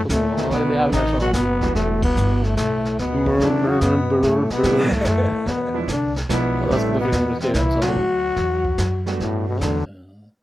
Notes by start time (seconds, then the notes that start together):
0.09 D2 A2 A3, kick, snare, hi-hat pedal
0.37 D#3 A3 B3 D4 F#4, snare
0.50 B1 B2 B3, brush sweep, kick, snare
0.92 A1 D#3 D#4, kick, snare, hi-hat pedal
1.19 F#3 F#4, snare
1.33 F#1 B2 B3, kick, snare, hi-hat pedal
1.61 E3 G3 B3 D4 F#4, kick, snare
1.75 E1 A2 A3, brush sweep, kick, snare
2.02 B2 B3, kick, ride
2.15 G1 E3 G3 B3 D4 F#4, hi-hat pedal
2.44 A2 A3, snare
2.57 B1 A2 A3, kick, snare, hi-hat pedal
2.85 snare
2.99 D2 B2 B3, brush sweep, kick, snare
3.26 kick
3.40 E2 D3 F#3 A3 B3 C4 D4 E4, kick, snare
3.68 F#3 F#4
3.81 F#2 B2 B3, kick, snare, hi-hat pedal
4.22 G2 A2 A3, brush sweep, kick, snare
4.50 B2 B3, muted upright bass stroke, snare
4.63 A2 G3 A3 B3 D4 E4, kick, snare, hi-hat pedal
4.91 A2 A3, kick, snare
5.05 F#2 A2 A3, kick, snare, hi-hat pedal
5.32 muted upright bass stroke
5.46 E2 B2 B3, brush sweep, kick, snare
5.74 F3 G#3 B3 D4 E4
5.88 C2 D3 D4, kick, snare, hi-hat pedal
6.16 snare
6.29 B1 B2 F3 G#3 B3 D4 E4, kick, snare, hi-hat pedal
6.70 A1 A2 G3 A3 B3 C4 D4 E4, brush sweep, kick, snare
6.99 B2 B3
7.12 E2, kick, snare, hi-hat pedal
7.40 C3 C4, snare
7.54 C2 E3 E4, kick, snare, hi-hat pedal
7.81 F#3 A3 B3 C4 D4 F#4, snare, ride
7.95 D2, brush sweep
8.36 E2, kick, snare
8.64 kick
8.78 F#2, snare, hi-hat pedal
9.06 G3 A3 B3 D4 F#4, snare
9.20 G2 A2, brush sweep, kick, snare
9.48 B2
9.60 E2 D3 F#3 A3 B3 D4, kick, snare, hi-hat pedal